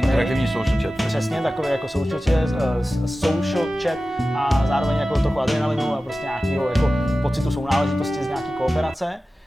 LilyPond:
<<
  \new Staff \with { instrumentName = "Tenor saxophone" } { \time 7/8 \key b \minor \tempo 4 = 94 e'4. e'8 fis'8 e'8. cis'16 | b4 r8 d'8 g'8 fis'4 | e'2 fis'8 e'8. d'16~ | d'4 r8 d'8 g'8 fis'8. e'16 | }
  \new Staff \with { instrumentName = "Tine electric piano" } { \time 7/8 \key b \minor cis'4 e'8 e'4 fis'8 g'8 | b4 d'8 d'4 e'8 fis'8 | cis'4 e'8 e'4 fis'8 g'8 | b4 d'8 d'4 e'8 fis'8 | }
  \new Staff \with { instrumentName = "Hollow-body jazz guitar" } { \time 7/8 \key b \minor <g b cis'>2.~ <g b cis'>8 | <d a cis''>2.~ <d a cis''>8 | <g b cis'>2.~ <g b cis'>8 | <d a cis''>2.~ <d a cis''>8 | }
  \new Staff \with { instrumentName = "Fretless electric bass" } { \clef bass \time 7/8 \key b \minor a,,16 r16 a,,16 r16 cis,16 r16 a,8 r4 fis,16 r16 | b,,8 b,,8 b,,16 r16 fis,8 r4 b,16 r16 | a,,16 r16 a,,16 r16 cis,16 r16 a,8 r4 fis,16 r16 | b,,8 b,,8 b,,16 r16 fis,8 r4 e,16 r16 | }
  \new DrumStaff \with { instrumentName = "Drums" } \drummode { \time 7/8 <hh bd>8 hh8 <hh bd>8 <hh sn>8 hh8 hh8 hh8 | <hh bd>8 hh8 hh8 <hh sn>8 <hh sn>8 hh8 hh8 | <hh bd>8 hh8 <hh bd>8 <hh sn>8 <hh sn>8 hh8 hh8 | <hh bd>8 hh8 hh8 <hh sn>8 hh8 hh8 <hh sn>8 | }
>>